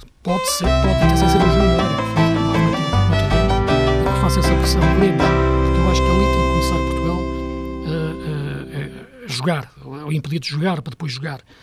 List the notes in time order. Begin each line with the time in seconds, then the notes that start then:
0.28 C5
0.48 D5
0.64 C2 C3 C4 E5
0.84 E4 E5
1.01 C2 E3 G3 C4 E4 G4 C5 G5
1.05 G5
1.22 G3
1.39 B1 E3 G3 C4 E4 C5 E5 G5
1.60 G4
1.79 A1 A2 C4 D5
1.98 E4 C5
2.16 E3 A3 C4 E4 G4 C5 E5 A5
2.36 A3 C4 E4 D5
2.54 E3 A3 C4 E4 C5 A5
2.73 C4 E4 G4 D5
2.92 G1 G2 B3
3.12 D4 E5
3.29 A1 D3 G3 B3 G4 D5 E5 G5
3.49 G3 G5
3.67 B1 D3 G3 B3 D4 G4 D5 E5 G5
3.87 G4 D5
4.06 C2 C3 G3 C5
4.43 E3 G3 C4 E4 C5 G5
4.64 G4
4.81 E3 G3 C4 E4 C5 G5
5.01 G4
5.19 C2 C3 E3 G3 C4 E4 C5 G5
5.23 E4 G4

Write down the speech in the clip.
Pode, ser, pode até ser o João Mário que, que vá fletir um pouco no terreno e que faça essa pressão. Veremos, porque eu acho que ali tem que começar Portugal a, jogar, ou impedir de jogar para depois jogar,